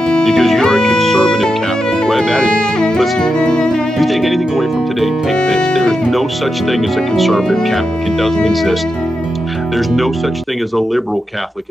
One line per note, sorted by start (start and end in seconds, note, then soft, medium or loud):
0.00 0.59 C#3 medium
0.00 0.25 B3 soft
0.00 0.65 E4 medium
0.06 0.52 E3 soft
0.36 0.64 B3 soft
0.64 2.91 A2 medium
0.64 1.44 B4 medium
0.90 1.31 E3 soft
1.17 1.57 C#4 soft
1.42 1.83 E4 medium
1.42 1.64 A4 medium
1.62 1.82 C#5 medium
1.67 2.08 C#4 soft
1.81 2.03 B4 medium
1.92 2.34 E4 medium
2.02 2.22 A4 medium
2.19 2.59 E3 medium
2.19 2.79 G#4 medium
2.44 2.85 A3 soft
2.68 2.95 E3 soft
2.78 2.98 E4 medium
2.95 5.22 B2 medium
2.95 3.33 F#4 medium
3.19 3.61 D#3 soft
3.34 3.75 E4 medium
3.46 3.87 B3 soft
3.71 4.13 D#4 soft
3.71 4.11 D#4 medium
3.96 4.38 B3 soft
4.22 4.64 D#4 soft
4.48 4.89 D#3 soft
4.72 5.15 B3 soft
4.99 5.25 D#3 soft
5.23 6.03 C#3 medium
5.23 5.89 F#4 medium
5.50 5.77 E3 soft
5.78 6.03 E3 soft
5.78 6.03 G#3 soft
5.87 6.08 E4 medium
6.05 6.86 B2 medium
6.05 6.87 B3 medium
6.32 6.59 E3 soft
6.60 6.85 E3 soft
6.60 6.85 G#3 soft
6.87 7.73 B2 medium
6.87 7.10 C#4 medium
7.09 7.34 E4 medium
7.16 7.44 F#3 soft
7.32 7.55 D#4 medium
7.45 7.73 F#3 soft
7.45 7.73 A3 soft
7.57 7.79 F#4 medium
7.74 10.40 E2 soft
7.74 9.57 E4 medium
8.05 8.54 E3 soft
8.35 8.84 G#3 soft
8.65 9.14 E3 soft
8.94 9.43 B2 soft
9.24 9.73 E3 soft
9.55 10.03 B2 soft
9.84 10.33 E3 soft
10.14 10.44 B2 soft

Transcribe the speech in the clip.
because you're a conservative Catholic. Well, that is, listen, if you take anything away from today, take this. There is no such thing as a conservative Catholic. It doesn't exist. There's no such thing as a liberal Catholic.